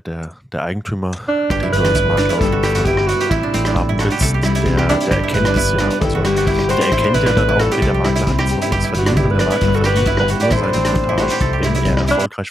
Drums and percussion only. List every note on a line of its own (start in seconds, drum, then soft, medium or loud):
1.50 kick medium
1.50 cross-stick medium
1.50 closed hi-hat soft
1.73 closed hi-hat soft
1.85 cross-stick medium
1.85 closed hi-hat soft
1.95 kick medium
1.95 closed hi-hat soft
2.18 cross-stick medium
2.18 closed hi-hat soft
2.30 closed hi-hat soft
2.41 kick medium
2.41 closed hi-hat soft
2.64 cross-stick medium
2.64 closed hi-hat soft
2.75 closed hi-hat medium
2.85 kick medium
2.85 closed hi-hat soft
2.97 cross-stick medium
3.09 closed hi-hat soft
3.21 closed hi-hat soft
3.31 kick medium
3.31 cross-stick medium
3.31 closed hi-hat soft
3.54 closed hi-hat soft
3.65 cross-stick medium
3.65 closed hi-hat soft
3.76 kick medium
3.76 closed hi-hat soft
3.99 cross-stick medium
3.99 closed hi-hat soft
4.10 closed hi-hat soft
4.21 kick medium
4.21 closed hi-hat soft
4.43 cross-stick medium
4.43 closed hi-hat soft
4.55 closed hi-hat soft
4.66 kick medium
4.66 closed hi-hat soft
4.78 cross-stick medium
4.89 closed hi-hat soft
5.00 closed hi-hat soft
5.11 kick medium
5.11 cross-stick medium
5.11 closed hi-hat soft
5.34 closed hi-hat soft
5.45 cross-stick medium
5.45 closed hi-hat soft
5.56 kick medium
5.56 closed hi-hat soft
5.79 cross-stick medium
5.79 closed hi-hat soft
5.90 closed hi-hat soft
6.01 kick medium
6.01 closed hi-hat soft
6.25 cross-stick medium
6.25 closed hi-hat soft
6.36 closed hi-hat soft
6.47 kick medium
6.47 closed hi-hat soft
6.59 cross-stick medium
6.69 closed hi-hat soft
6.81 closed hi-hat medium
6.92 kick medium
6.92 cross-stick medium
6.92 closed hi-hat soft
7.14 closed hi-hat soft
7.26 cross-stick medium
7.26 closed hi-hat soft
7.37 kick medium
7.37 closed hi-hat soft
7.60 cross-stick medium
7.60 closed hi-hat medium
7.72 closed hi-hat soft
7.82 kick medium
7.82 closed hi-hat soft
8.05 cross-stick medium
8.05 closed hi-hat soft
8.16 closed hi-hat soft
8.27 kick medium
8.27 closed hi-hat soft
8.39 cross-stick medium
8.49 closed hi-hat soft
8.62 closed hi-hat soft
8.72 kick medium
8.72 cross-stick medium
8.72 closed hi-hat soft
8.95 closed hi-hat soft
9.06 cross-stick medium
9.06 closed hi-hat soft
9.17 kick medium
9.17 closed hi-hat soft
9.39 cross-stick medium
9.39 closed hi-hat soft
9.50 closed hi-hat soft
9.61 kick medium
9.61 closed hi-hat soft
9.84 cross-stick medium
9.84 closed hi-hat soft
9.96 closed hi-hat soft
10.06 kick medium
10.06 closed hi-hat soft
10.17 cross-stick medium
10.28 closed hi-hat medium
10.40 closed hi-hat medium
10.51 kick medium
10.51 cross-stick medium
10.51 closed hi-hat soft
10.73 closed hi-hat soft
10.85 cross-stick medium
10.85 closed hi-hat medium
10.95 kick medium
10.95 closed hi-hat soft
11.18 cross-stick medium
11.18 closed hi-hat soft
11.30 closed hi-hat medium
11.40 kick medium
11.40 closed hi-hat soft
11.63 cross-stick medium
11.63 closed hi-hat soft
11.75 closed hi-hat soft
11.85 kick medium
11.85 closed hi-hat soft
11.97 cross-stick medium
12.08 closed hi-hat soft
12.19 closed hi-hat soft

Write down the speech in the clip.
der, der Eigentümer, den du als Makler auf jeden Fall haben willst, der, der erkennt es ja. Also der erkennt ja dann auch, okay, der Makler hat jetzt noch nichts verdient und der Makler verdient auch nur seine Cottage, wenn er erfolgreich